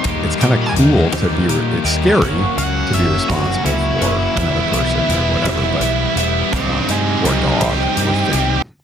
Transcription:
<<
  \new Staff \with { instrumentName = "Lead electric guitar" } { \time 6/8 \key e \minor \tempo 4. = 56 c'''4 r2 | r8 fis''8 e''8 fis'8 e'8 e'8~ | e'2~ e'8 r8 | <b' g''>8 <ees' c''>8 <ees' b'>8 g'4. | }
  \new Staff \with { instrumentName = "Overdriven electric guitar" } { \time 6/8 \key e \minor r2. | r2. | <e g b e'>8 <g b e'>8 <e g b e'>8 <g b e'>8 <e g b e'>8 <g b e'>8 | <c g c' ees'>8 <g c' ees'>8 <c g c' ees'>8 <g c' ees'>8 <c g c' ees'>8 <g c' ees'>8 | }
  \new Staff \with { instrumentName = "Clean electric guitar" } { \time 6/8 \key e \minor <dis ais dis' g'>8 <ais dis' g'>4 <dis ais dis' g'>8 <dis ais dis' g'>8 <ais dis' g'>8 | <fis, cis fis ais cis' fis'>8 <fis ais cis' fis'>4 <fis, cis fis ais cis' fis'>8 <fis ais cis' fis'>8 <fis ais cis' fis'>8 | <e, b, e g b e'>8 <e g b e'>4 <e, b, e g b e'>8 <e g b e'>8 <e g b e'>8 | <c ees g c' g'>8 <g c' g'>4 <c ees g c' g'>8 <ees g c' g'>8 <g c' g'>8 | }
  \new Staff \with { instrumentName = "Overdriven electric guitar" } { \time 6/8 \key e \minor <dis g ais dis'>8 <g ais dis'>8 <dis g ais dis'>8 <dis g ais dis'>4 <g ais dis'>8 | <fis, cis fis ais cis'>8 <fis ais cis'>8 <cis fis ais cis'>8 <fis, cis fis ais cis'>4 <fis ais cis'>8 | <e g b e'>8 <g b e'>8 <e g b e'>8 <e g b e'>4 <g b e'>8 | <c g c' ees'>8 <g c' ees'>8 <c g c' ees'>8 <c g c' ees'>4 <g c' ees'>8 | }
  \new Staff \with { instrumentName = "Picked electric bass" } { \clef bass \time 6/8 \key e \minor dis,8 ais,8 dis,8 dis,8 ais,8 dis,8 | fis,,8 cis,8 fis,,8 fis,,8 cis,8 fis,,8 | e,,8 b,,8 e,,8 e,,8 b,,8 e,,8 | c,8 g,8 c,8 c,8 g,8 c,8 | }
  \new DrumStaff \with { instrumentName = "Drums" } \drummode { \time 6/8 <hh bd>8 hh8 hh8 <hh sn>8 hh8 hh8 | <hh bd>8 hh8 hh8 <hh bd sn>8 hh8 hh8 | <hh bd>8 hh8 hh8 <hh sn>8 hh8 hh8 | <hh bd>8 hh8 hh8 <hh sn>8 hh8 hh8 | }
>>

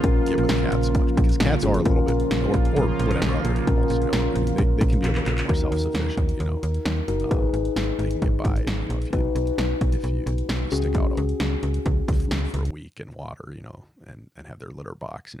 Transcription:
<<
  \new Staff \with { instrumentName = "Tine electric piano" } { \time 4/4 \key bes \phrygian \tempo 4 = 132 <des' f' bes'>2.~ <des' f' bes'>8 <des' f' aes'>8 | <des' f' bes'>1 | <des' f' bes'>1 | <ees' ges' bes'>2.~ <ees' ges' bes'>8 <ees' ges' bes'>8 |
<ees' aes' ces''>1 | <dis' fis' b'>2.~ <dis' fis' b'>8 <des' ges' aes'>8~ | <des' ges' aes'>2.~ <des' ges' aes'>8 r8 | }
  \new Staff \with { instrumentName = "Analog synth pad" } { \clef bass \time 4/4 \key bes \phrygian <des f bes f'>1 | <des f bes f'>1~ | <des f bes f'>1 | r1 |
r1 | r1 | r1 | }
  \new Staff \with { instrumentName = "FM bass" } { \clef bass \time 4/4 \key bes \phrygian bes,,8 r16 bes,,16 bes,,8 bes,,8. r16 bes,,8 bes,,8 aes,,8 | bes,,8 bes,,8 bes,,8 bes,,8 bes,,8 bes,,8 bes,,8 bes,,8 | bes,,8 bes,,8 bes,,8 bes,,8 bes,,8 bes,,8 bes,,8 bes,,8 | ees,8 ees,8 ees,8 ees,8 ees,8 ees,8 ees,8 ges,,8 |
aes,,8 aes,,8 aes,,8 aes,,8 aes,,8 aes,,8 aes,,8 bes,,8 | b,,8 b,,8 b,,8 b,,8 b,,8 b,,8 b,,8 des,8~ | des,8 des,8 des,8 des,8 des,8 des,8 des,8 des,8 | }
  \new DrumStaff \with { instrumentName = "Drums" } \drummode { \time 4/4 <hh bd>8 hh16 hh16 <hh sn>8 hh16 hh16 <hh bd>8 <hh bd>16 hh16 <hh sn>8 hh16 hh16 | <hh bd>8 hh16 hh16 <hh sn>8 <hh bd>16 hh16 hh8 hh16 hh16 <hh sn>8 hh16 hh16 | <hh bd>8 hh16 hh16 <hh sn>8 hh16 hh16 <hh bd>8 <hh bd>16 hh16 <hc hh>16 hc16 <hc hh>16 <hc hh>16 | <hh bd>8 hh16 hh16 <hh sn>8 <hh bd>16 hh16 hh8 hh16 hh16 <hh sn>8 hh16 hh16 |
<hh bd>8 hh16 hh16 <hh sn>8 hh16 hh16 <hh bd>8 <hh bd>16 hh16 <hh sn>8 hh16 hh16 | <hh bd>8 hh16 hh16 <hh sn>8 <hh bd>16 hh16 hh8 hh16 hh16 <hh sn>8 hh16 hh16 | <hh bd>8 hh16 hh16 <hh sn>8 hh16 hh16 <hh bd>8 <hh bd>16 hh16 <hh sn>8 hh16 hh16 | }
>>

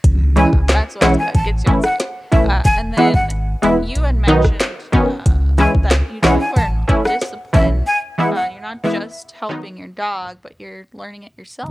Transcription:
<<
  \new Staff \with { instrumentName = "Flute" } { \time 4/4 \key cis \minor \tempo 4 = 92 r8 gis''16 r8. fis''16 gis''16 a''16 r8 fis''16 r8 e''16 r16 | gis''16 r16 fis''16 fis''16 r8 e''16 r2 r16 | r8 gis''16 r8. fis''16 gis''16 a''16 r8 fis''16 r8 e''16 r16 | gis''16 r16 fis''16 fis''16 r8 e''16 r2 r16 | }
  \new Staff \with { instrumentName = "Synth stab" } { \time 4/4 \key cis \minor r8 <e gis cis' e'>8 r8 <e gis cis' e'>8 r8 <e a cis' e'>8 r8 <e a cis' e'>8 | r8 <e gis b e'>8 r8 <e gis b e'>8 r8 <dis fis b dis'>8 r8 <dis fis b cis'>8 | r8 <e gis cis' e'>8 r8 <e gis cis' e'>8 r8 <e a cis' e'>8 r8 <e a cis' e'>8 | r8 <e gis b e'>8 r8 <e gis b e'>8 r8 <dis fis b dis'>8 r8 <dis fis b fis'>8 | }
  \new Staff \with { instrumentName = "Sub bass" } { \clef bass \time 4/4 \key cis \minor cis,8. cis,8 r16 b,,16 r16 a,,8 r4 b,,8 | e,,8 r16 gis,,8. e,,8 b,,4 r4 | cis,8. cis,8 r16 b,,16 r16 a,,8 r4 b,,8 | r1 | }
  \new DrumStaff \with { instrumentName = "Drums" } \drummode { \time 4/4 <hh bd>8 hh16 bd16 <hc hh sn>8 <hc hh sn>8 <hh bd>8 <hh bd>16 ss16 <hh sn>8 <hh bd>8 | <hh bd>8 hh16 bd16 hh8 hh8 hh8 hh16 <bd ss>16 <hc hh sn>8 <hh bd>8 | <hh bd>8 hh16 bd16 <hc hh sn>8 <hc hh sn>8 <hh bd>8 <hh bd>16 ss16 <hh sn>8 <hh bd>8 | r4 r4 r4 r4 | }
>>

